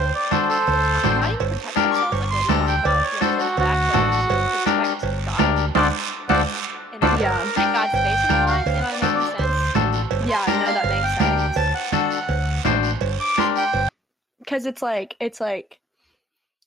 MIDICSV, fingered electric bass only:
0, 0, Header, 1, 2, 480
1, 0, Start_track
1, 0, Key_signature, -2, "minor"
1, 0, Tempo, 362757
1, 1860, Time_signature, 4, 2, 24, 8
1, 18378, End_track
2, 0, Start_track
2, 0, Title_t, "Fingered electric bass"
2, 0, Program_c, 0, 33
2, 895, Note_on_c, 0, 38, 91
2, 1281, Note_off_c, 0, 38, 0
2, 1373, Note_on_c, 0, 33, 86
2, 1760, Note_off_c, 0, 33, 0
2, 1853, Note_on_c, 0, 31, 97
2, 2048, Note_off_c, 0, 31, 0
2, 2807, Note_on_c, 0, 31, 98
2, 3196, Note_off_c, 0, 31, 0
2, 3291, Note_on_c, 0, 38, 86
2, 3679, Note_off_c, 0, 38, 0
2, 3773, Note_on_c, 0, 38, 96
2, 3967, Note_off_c, 0, 38, 0
2, 4734, Note_on_c, 0, 38, 95
2, 5120, Note_off_c, 0, 38, 0
2, 5211, Note_on_c, 0, 33, 86
2, 5598, Note_off_c, 0, 33, 0
2, 5689, Note_on_c, 0, 31, 93
2, 5885, Note_off_c, 0, 31, 0
2, 6653, Note_on_c, 0, 31, 104
2, 7039, Note_off_c, 0, 31, 0
2, 7139, Note_on_c, 0, 38, 90
2, 7522, Note_off_c, 0, 38, 0
2, 7617, Note_on_c, 0, 38, 100
2, 7796, Note_off_c, 0, 38, 0
2, 8328, Note_on_c, 0, 38, 97
2, 8511, Note_off_c, 0, 38, 0
2, 9290, Note_on_c, 0, 38, 105
2, 9472, Note_off_c, 0, 38, 0
2, 9522, Note_on_c, 0, 31, 90
2, 9721, Note_off_c, 0, 31, 0
2, 10495, Note_on_c, 0, 31, 100
2, 10881, Note_off_c, 0, 31, 0
2, 10982, Note_on_c, 0, 38, 89
2, 11365, Note_off_c, 0, 38, 0
2, 11460, Note_on_c, 0, 38, 97
2, 11652, Note_off_c, 0, 38, 0
2, 12428, Note_on_c, 0, 38, 85
2, 12809, Note_off_c, 0, 38, 0
2, 12903, Note_on_c, 0, 33, 86
2, 13287, Note_off_c, 0, 33, 0
2, 13381, Note_on_c, 0, 31, 100
2, 13574, Note_off_c, 0, 31, 0
2, 14338, Note_on_c, 0, 31, 94
2, 14724, Note_off_c, 0, 31, 0
2, 14820, Note_on_c, 0, 38, 81
2, 15205, Note_off_c, 0, 38, 0
2, 15300, Note_on_c, 0, 38, 90
2, 15493, Note_off_c, 0, 38, 0
2, 16261, Note_on_c, 0, 38, 97
2, 16646, Note_off_c, 0, 38, 0
2, 16741, Note_on_c, 0, 33, 93
2, 17127, Note_off_c, 0, 33, 0
2, 17218, Note_on_c, 0, 31, 98
2, 17413, Note_off_c, 0, 31, 0
2, 18181, Note_on_c, 0, 31, 99
2, 18378, Note_off_c, 0, 31, 0
2, 18378, End_track
0, 0, End_of_file